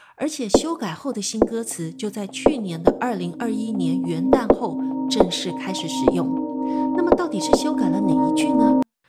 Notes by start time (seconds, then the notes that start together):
0.54 C4, kick, closed hi-hat
0.76 D#4
0.83 closed hi-hat
1.00 closed hi-hat
1.08 D5
1.12 A#5, closed hi-hat
1.42 kick, closed hi-hat
1.71 closed hi-hat
2.29 closed hi-hat
2.46 kick, closed hi-hat
2.58 closed hi-hat
2.75 closed hi-hat
2.87 kick, closed hi-hat
3.16 closed hi-hat
3.33 closed hi-hat
3.45 closed hi-hat
3.75 closed hi-hat
4.04 closed hi-hat
4.33 kick
4.50 kick
4.62 closed hi-hat
4.79 closed hi-hat
4.91 closed hi-hat
5.08 closed hi-hat
5.20 kick, closed hi-hat
5.49 closed hi-hat
5.66 closed hi-hat
5.78 closed hi-hat
6.08 kick
6.16 closed hi-hat
6.37 closed hi-hat
6.95 closed hi-hat
7.12 kick, closed hi-hat
7.24 closed hi-hat
7.41 closed hi-hat
7.53 kick, closed hi-hat
7.82 closed hi-hat
7.99 closed hi-hat
8.11 closed hi-hat
8.40 closed hi-hat
8.70 closed hi-hat